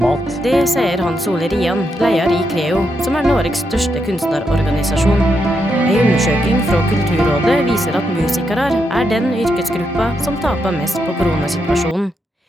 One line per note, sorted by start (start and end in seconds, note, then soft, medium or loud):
0.01 0.54 G1 medium
0.01 4.43 F3 medium
0.01 4.43 B3 medium
0.01 0.16 F4 medium
0.01 4.43 G4 medium
0.26 0.41 D4 medium
0.52 0.91 D2 medium
0.52 0.67 F4 medium
0.77 0.91 F4 medium
1.01 1.21 G1 medium
1.01 1.16 F4 medium
1.27 1.41 D4 medium
1.51 2.09 D2 medium
1.51 1.80 B3 medium
2.01 2.15 E4 medium
2.25 2.76 G1 medium
2.25 2.40 F4 medium
2.50 2.64 D4 medium
2.75 3.13 D2 medium
2.75 2.89 F4 medium
2.99 3.13 F4 medium
3.24 3.44 G1 medium
3.24 3.38 F4 medium
3.48 3.63 D4 medium
3.73 4.32 D2 medium
3.73 4.01 B3 medium
4.22 4.36 E4 medium
4.47 4.96 G1 medium
4.47 6.67 E3 medium
4.47 5.72 G3 loud
4.47 6.67 D4 medium
4.47 4.61 E4 medium
4.47 8.91 G4 medium
4.71 4.85 D4 medium
4.96 5.35 B1 medium
4.96 5.10 E4 medium
5.20 5.34 E4 medium
5.45 5.65 G1 medium
5.45 5.59 E4 medium
5.69 5.94 B3 loud
5.69 5.84 C4 medium
5.94 6.53 B1 medium
5.94 6.46 A3 loud
5.94 6.23 B3 medium
6.43 6.71 G3 medium
6.43 6.58 D4 medium
6.68 7.21 G1 loud
6.68 8.93 F3 medium
6.68 8.70 F3 medium
6.68 8.93 B3 medium
6.68 6.83 F4 medium
6.93 7.08 D4 medium
7.19 7.58 D2 medium
7.19 7.33 F4 medium
7.43 7.58 F4 medium
7.68 7.89 G1 medium
7.68 7.83 F4 medium
7.93 8.08 D4 medium
8.19 8.79 D2 medium
8.19 8.48 B3 medium
8.70 8.84 E4 medium
8.94 9.15 G1 medium
8.94 11.91 F3 medium
8.94 9.41 G3 medium
8.94 11.91 C4 medium
8.94 9.09 F4 medium
8.94 11.91 G4 medium
9.20 9.35 D4 medium
9.44 9.97 D2 medium
9.44 10.22 F3 medium
9.44 9.59 F4 medium
9.70 9.84 F4 medium
9.95 10.34 G1 medium
9.95 10.09 F4 medium
10.20 10.95 G3 medium
10.20 10.34 D4 medium
10.45 11.03 D2 medium
10.45 10.73 C4 medium
10.94 11.91 F3 medium
10.94 11.09 E4 medium
11.19 11.39 G1 medium
11.19 11.33 F4 medium
11.44 11.58 D4 medium
11.68 11.91 D2 medium
11.68 11.83 F4 medium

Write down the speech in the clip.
mat. Det sier Hans Ole Rian, leder i Creo, som er Norges største kunstnerorganisasjon. En undersøking fra Kulturrådet viser at musikere er den yrkesgruppa som taper mest på koronasituasjonen.